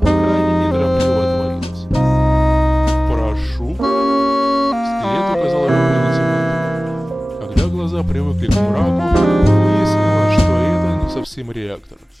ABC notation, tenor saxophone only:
X:1
M:4/4
L:1/16
Q:"Swing" 1/4=64
K:Fm
V:1 name="Tenor saxophone"
E2 C4 z2 E6 z2 | D4 (3B,2 G,2 F,2 =E,6 z2 | z4 A, C F =D E8 |]